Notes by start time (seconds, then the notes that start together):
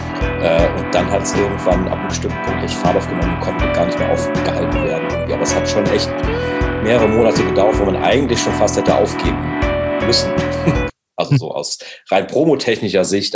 Already playing: D3 E3
0.01 G3 B3 E4
0.21 E1 D3 G3 B3 E4 B4, kick, closed hi-hat
0.39 G3 B3 E4
0.58 E1 D3 E3 G3 B3 E4, kick, closed hi-hat
0.76 G3 B3 E4
0.95 E1 D3 G3 B3 E4, closed hi-hat
1.33 E1 D3 E3 G3 B3 E4, snare, closed hi-hat
1.72 E1, kick, closed hi-hat
1.90 G3 B3 E4
2.09 E1, muted clean electric guitar stroke, closed hi-hat
2.28 G3 B3 E4, snare
2.46 E1 D3 G3 B3 E4, closed hi-hat
2.84 E1 D3 E3 G3 B3 E4, snare, closed hi-hat
3.04 G3 B3 E4
3.22 E1 D3 G3 B3, kick, closed hi-hat
3.26 E4
3.43 G3 B3 E4
3.59 E1 E2 E3 A3 D4 E4 F#4 D5, kick, closed hi-hat
3.79 A3 D4 E4 F#4
3.97 E1 A3 D4 E4 F#4 C#5, closed hi-hat
4.34 E1 E2 E3 A3 D4 E4 F#4, snare, closed hi-hat
4.72 B4, kick, closed hi-hat
4.92 A3 D4 E4 F#4
5.10 E1 D5, muted clean electric guitar stroke, closed hi-hat
5.29 A3 D4 E4 F#4
5.47 E1 A3 D4 E4 F#4 C#5, closed hi-hat
5.85 E1 E2 E3 A3 D4, snare, closed hi-hat
5.89 E4 F#4
6.05 A3 D4 E4 F#4
6.23 E1 A3 D4 F#4, kick, closed hi-hat
6.28 E4 B4
6.43 A3 D4 E4 F#4
6.61 E1 E2 E3 A3 D4 F#4, kick, closed hi-hat
6.65 E4
6.80 A3 D4 E4 F#4
6.97 E1 A3 D4 E4 F#4, closed hi-hat
7.02 A4
7.34 E1 E2 E3 A3 D4 E4 F#4, snare, closed hi-hat
7.40 F#4
7.74 E1, kick, closed hi-hat
7.91 A3 D4 E4 F#4
8.11 E1, muted clean electric guitar stroke, closed hi-hat
8.29 A3 D4 E4 F#4, snare
8.48 E1 A3 D4 E4 F#4, closed hi-hat
8.86 E1 E2 E3 A3 D4 E4 F#4, snare, closed hi-hat
9.05 A3 D4 E4 F#4
9.24 E1 A3 D4 E4 F#4, kick, closed hi-hat
9.42 A3 D4 E4 F#4
9.60 E1 E2 E3 A3 D4 E4 F#4 D5, kick, closed hi-hat
9.79 A3 D4 E4 F#4
9.98 E1 A3 D4 E4 F#4 C#5, closed hi-hat
10.36 E1 E2 E3 A3 D4 E4 F#4, snare, closed hi-hat
10.75 B4, kick, closed hi-hat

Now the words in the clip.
Äh, und dann hat es irgendwann ab einem bestimmten Punkt recht Fahrt aufgenommen und konnte gar nicht mehr aufgehalten werden irgendwie. Aber es hat schon echt mehrere Monate gedauert, wo man eigentlich schon fast hätte aufgeben müssen. also so aus rein promotechnischer Sicht.